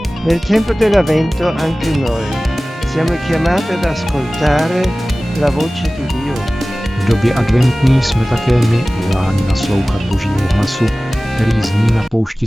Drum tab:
CC |----------------|x---------------|----------------|----------------|
RD |----------------|--x-x-x-x-x-x-x-|x-x-x-x-x-x-x-x-|x-x-x-x-x-x-x-x-|
HH |x-x-x-x-x-x-----|----------------|----------------|----------------|
SD |----o-------o-o-|----o-------o---|----o--o---oo---|----o--o-o--o---|
FT |---------------o|----------------|----------------|----------------|
BD |o-oo-o-o--o-----|o--o--o-o--o--o-|o--o--o-o--o--o-|o--o--o-o--o--o-|

CC |----------------|----------------|
RD |x-x-x-x-x-x-x-x-|x-x-x-x-x-x-x-x-|
HH |----------------|----------------|
SD |----o--o----o---|----o-------o---|
FT |----------------|----------------|
BD |o--o--o-o--o--o-|o--o--o-o--o--o-|